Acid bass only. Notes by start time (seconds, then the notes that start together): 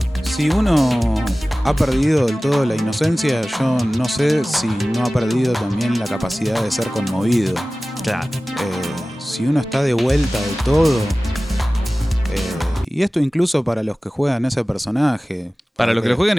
0.01 C3
0.15 C3
0.26 C4
0.40 C4
0.52 C4
0.66 F3
0.77 A#3
0.91 C3
1.02 C3
1.16 C4
1.27 D#3
1.41 D#4
1.52 D#4
1.67 C3
1.78 F3
1.92 C3
2.03 A2
2.17 A2
2.28 A3
2.42 A3
2.53 A3
2.67 D3
2.78 G3
2.93 A2
3.04 A2
3.18 A3
3.29 A3
3.43 A3
3.54 D3
3.68 G3
3.79 A2
3.93 A2
4.04 A3
4.19 A3
4.30 A3
4.44 D3
4.55 G3
4.69 A2
4.80 A2
4.94 A3
5.05 A3
5.19 A3
5.31 D3
5.45 G3
5.56 A2
5.70 A2
5.81 A3
5.95 A3
6.06 C4
6.20 F3
6.31 A#3
6.45 C3
6.57 C3
6.71 C4
6.82 C4
6.96 C4
7.07 F3
7.21 A#3
7.32 C3
7.46 C3
7.57 C4
7.71 C4
7.83 C4
7.97 F3
8.08 A#3
8.22 C3
8.33 C3
8.47 C4
8.72 C4
8.83 F3
8.98 A#3
10.09 A2
10.24 A2
10.35 A3
10.49 A3
10.60 A3
10.74 D3
10.85 G3
10.99 A2
11.10 A2
11.24 A3
11.36 A3
11.50 A3
11.61 D3
11.75 G3
11.86 A2
12.00 A2
12.11 A3
12.25 A3
12.36 A3
12.51 D3
12.62 G3
12.76 A2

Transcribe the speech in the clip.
Si uno ha perdido del todo la inocencia, yo no sé si no ha perdido también la capacidad de ser conmovido. Claro. Eh, si uno está de vuelta de todo, eh, y esto incluso para los que juegan ese personaje, Para lo que lo juegan